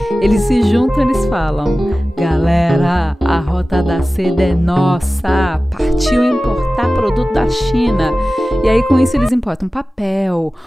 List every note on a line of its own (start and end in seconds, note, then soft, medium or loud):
0.00 0.38 A#4 loud
0.10 0.18 G#3 medium
0.10 0.18 F4 medium
0.10 0.18 G#4 medium
0.24 0.33 F1 loud
0.24 0.38 G#3 medium
0.24 0.38 F4 medium
0.24 0.38 G#4 medium
0.36 0.55 F1 loud
0.36 0.88 G#4 medium
0.62 0.80 F2 loud
0.62 0.77 G#3 medium
0.62 0.77 F4 medium
0.62 0.77 G4 medium
0.88 1.06 F1 loud
0.88 1.36 C5 medium
1.14 1.32 F1 loud
1.14 1.29 G#3 medium
1.14 1.29 F4 medium
1.14 1.29 G4 medium
1.40 1.58 F1 loud
1.66 1.84 F1 loud
1.66 1.73 G#3 medium
1.66 1.73 F4 medium
1.66 1.73 A#4 loud
1.79 1.92 G#3 medium
1.79 1.92 F4 medium
1.79 1.92 G4 medium
1.92 2.10 C#2 loud
2.18 2.25 C#4 medium
2.18 2.25 F4 medium
2.18 2.25 G#4 loud
2.31 2.40 C#2 loud
2.31 2.45 C#4 medium
2.31 2.45 F4 medium
2.31 2.45 G#4 medium
2.44 2.62 C#2 loud
2.69 2.87 C#3 loud
2.69 2.84 C#4 medium
2.69 2.84 F4 medium
2.69 2.84 G#4 loud
2.95 3.13 C#2 loud
3.21 3.39 C#2 loud
3.21 3.36 C#4 medium
3.21 3.36 F4 medium
3.21 3.36 G4 loud
3.47 3.65 C#2 loud
3.73 3.91 C#2 loud
3.73 3.80 C#4 medium
3.73 3.80 F4 medium
3.73 3.80 G#4 loud
3.86 4.01 C#4 medium
3.86 4.01 F4 medium
3.86 4.01 G#4 medium
3.99 4.17 C#2 loud
4.24 4.32 C#4 medium
4.24 4.32 F4 medium
4.24 4.32 G4 loud
4.37 4.46 C#2 loud
4.37 4.52 C#4 medium
4.37 4.52 F4 medium
4.37 4.52 G#4 medium
4.50 4.69 C#2 loud
4.76 4.94 C#3 loud
4.76 4.91 C#4 medium
4.76 4.91 F4 medium
4.76 4.91 G#4 medium
5.02 5.20 C#2 loud
5.28 5.46 C#2 loud
5.28 5.43 C#4 medium
5.28 5.43 F4 medium
5.28 5.43 G#4 loud
5.54 5.72 C#2 loud
5.79 6.16 F1 loud
5.79 6.21 D#4 loud
5.79 6.21 F4 medium
5.79 6.21 A4 loud
6.06 6.33 D#5 loud
6.31 6.39 D#4 medium
6.31 6.39 F4 medium
6.31 6.39 A4 medium
6.31 6.59 C#5 loud
6.44 6.53 F1 loud
6.44 6.59 D#4 medium
6.44 6.59 F4 medium
6.44 6.59 A4 medium
6.57 6.75 F1 loud
6.57 6.83 C5 loud
6.83 7.01 F2 loud
6.83 6.98 D#4 medium
6.83 6.98 F4 medium
6.83 6.98 A4 medium
6.83 7.11 C5 loud
7.09 7.27 F1 loud
7.09 7.88 A4 loud
7.35 7.53 F1 loud
7.35 7.50 D#4 medium
7.35 7.50 F4 medium
7.35 7.50 A4 medium
7.61 7.79 F1 loud
7.86 8.05 F1 loud
7.86 7.94 D#4 medium
7.86 7.94 F4 medium
7.86 7.94 A4 medium
7.86 8.64 C5 loud
7.99 8.14 D#4 medium
7.99 8.14 F4 medium
7.99 8.14 A4 medium
8.12 8.30 F1 loud
8.38 8.46 D#4 medium
8.38 8.46 F4 medium
8.38 8.46 A4 medium
8.51 8.60 F1 loud
8.51 8.66 D#4 medium
8.51 8.66 F4 medium
8.51 8.66 A4 medium
8.64 8.82 F1 loud
8.64 9.12 C5 medium
8.90 9.08 F2 loud
8.90 9.05 D#4 medium
8.90 9.05 F4 medium
8.90 9.05 A4 medium
9.16 9.29 F1 loud
9.16 9.29 D#5 loud